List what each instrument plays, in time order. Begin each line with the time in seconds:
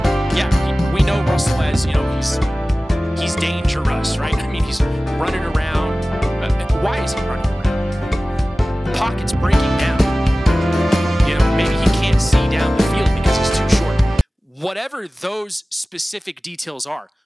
0.04 fingered electric bass G1, grand piano G2 D4 F4 G4 C5 F5, tonewheel organ G3 C4 D4 F4 B4, horn section G3 C4 D4 G4, kick, snare, tambourine
0.11 tonewheel organ C5
0.31 fingered electric bass B1, snare, clap, tambourine
0.52 fingered electric bass C2, horn section G3 C4 D4 G4, kick, clap, high tom, tambourine
0.79 high tom, tambourine
0.99 fingered electric bass D2, horn section F3 C4 D4 F4, kick, mid tom, tambourine
1.13 mid tom
1.26 grand piano D4 F4 G4 C5 F5, mid tom, tambourine
1.37 mid tom
1.47 fingered electric bass B1, horn section G3 C4 D4 F4 G4, clap, mid tom, tambourine
1.60 floor tom
1.74 fingered electric bass B1, floor tom, tambourine
1.84 floor tom
1.93 fingered electric bass C2, grand piano C3 A3 D4 E4 C5, tonewheel organ D3 C4 D4 A4, horn section A3 D4 E4 A4, string section D5 E5 G5 A5, kick, crash
2.00 tonewheel organ E3
2.22 closed hi-hat
2.31 grand piano A3 D4 E4 B4
2.41 fingered electric bass A1, horn section G3 D4 E4 G4, kick, cross-stick, closed hi-hat
2.69 kick, closed hi-hat
2.89 fingered electric bass E2, tonewheel organ E3 D4 F4 G#4, grand piano E3 G#3 E4 F4 D5, horn section F3 G#3 D4 F4, string section F4 G#5 D6, kick, closed hi-hat
3.04 cross-stick
3.17 grand piano F3 F4 D5 E5, closed hi-hat
3.23 grand piano G#3
3.36 fingered electric bass F2, cross-stick, closed hi-hat
3.65 fingered electric bass D2, kick, closed hi-hat
3.84 fingered electric bass A1, grand piano A2 A3 C4 G4 B4, horn section E3 G3 C4 E4, tonewheel organ G3 A3 E4 A4, string section G5 A5 C6, kick, closed hi-hat
4.12 horn section F3 F4, closed hi-hat
4.22 grand piano A3 E4 G4 C6
4.31 fingered electric bass B1, horn section G3 B3 C4 G4, kick, cross-stick, closed hi-hat
4.60 kick, closed hi-hat
4.79 fingered electric bass C2, grand piano C3 A3 D4 E4 A#4, tonewheel organ D3 C4 D4 A4, string section E5 G5 D6, kick, closed hi-hat
4.86 tonewheel organ E3
4.94 cross-stick
5.06 grand piano A3 D4 D#4 G4, closed hi-hat
5.12 grand piano E4
5.27 fingered electric bass D#1, horn section G3 A#3 E4 G4, cross-stick, closed hi-hat
5.55 fingered electric bass E1, kick, closed hi-hat
5.73 fingered electric bass F1, tonewheel organ F3 A3 D4 G4, grand piano G3 D4 F4 A4, horn section A3 C4 D4 A4, string section F5 G5 D6, kick, closed hi-hat
6.02 closed hi-hat
6.12 grand piano G3 D4 F4 A4
6.22 fingered electric bass A1, horn section G3 C4 D4 G4, kick, cross-stick, closed hi-hat
6.50 kick, closed hi-hat
6.69 fingered electric bass C2, horn section A3 C4 D4 A4, kick, closed hi-hat
6.97 grand piano G3 D4 F4 A4, closed hi-hat
7.17 fingered electric bass F1, cross-stick, closed hi-hat
7.44 fingered electric bass F#1, horn section G3 G4, kick, closed hi-hat
7.64 fingered electric bass G1, grand piano G2 G3 D4 F4 C5, horn section F3 C4 D4 F4, tonewheel organ F3 C4 D4 G4, kick, closed hi-hat
7.92 closed hi-hat
8.01 grand piano G3 D4 F4 C5
8.12 fingered electric bass F1, horn section G3 C4 D4 G4, kick, cross-stick, closed hi-hat
8.39 kick, closed hi-hat
8.59 fingered electric bass G1, grand piano G2 G3 C4 F4 A4, tonewheel organ F3 A3 C4 G4, string section F5 A5, kick, snare
8.86 grand piano G3 B3 F4 B4, high tom
8.92 grand piano C4
9.05 fingered electric bass A#1, horn section G3 C4 D4 G4
9.20 mid tom
9.33 fingered electric bass B1, floor tom
9.43 floor tom
9.52 fingered electric bass C2, grand piano C3 G3 C4 D4 E4 A4, tonewheel organ E3 A3 C4 D4 G4, horn section A3 D4 E4 A4, kick, crash, tambourine
9.80 fingered electric bass B1, clap, ride bell, tambourine
9.99 fingered electric bass C2, horn section G3 D4 E4 G4, kick, snare, clap, ride bell, tambourine
10.26 kick, ride bell, tambourine
10.46 fingered electric bass E2, grand piano E3 G#3 D4 E4 F4 B4, tonewheel organ E3 B3 D4 F4 G4, horn section F3 G#3 D4 F4, kick, ride bell, tambourine
10.53 tonewheel organ G#4
10.60 snare
10.72 grand piano G#3 D4 F4 C5 E5, ride bell, tambourine
10.80 grand piano D5
10.92 fingered electric bass F2, snare, clap, ride bell, tambourine
11.20 fingered electric bass G#1, kick, ride bell, tambourine
11.39 fingered electric bass A1, grand piano A2 A3 C4 E4 G4 B4, tonewheel organ C3 G3 E4 A4 B4, horn section E3 G3 C4 E4, kick, ride bell, tambourine
11.66 fingered electric bass G1, clap, ride bell, tambourine
11.86 fingered electric bass A1, horn section G3 B3 C4 G4, kick, snare, clap, ride bell, tambourine
12.13 kick, ride bell, tambourine
12.32 fingered electric bass C2, grand piano C3 A#3 D4 E4 A4 C5, tonewheel organ E3 A#3 C4 D4 A4, kick, ride bell, tambourine
12.59 grand piano A#3 D4 E4 A4 C5, ride bell, tambourine
12.79 fingered electric bass A1, horn section G3 A#3 E4 G4, snare, clap, ride bell, tambourine
13.06 fingered electric bass E1, kick, ride bell, tambourine
13.25 fingered electric bass F1, tonewheel organ F3 A3 C4 D4 G4, grand piano A3 D4 F4 G4 C5, horn section A3 C4 D4 A4, kick, ride bell, tambourine
13.52 fingered electric bass G1, clap, ride bell, tambourine
13.72 fingered electric bass A1, horn section G3 G4, kick, snare, clap, ride bell, tambourine
13.99 horn section G3 G4, kick, ride bell, tambourine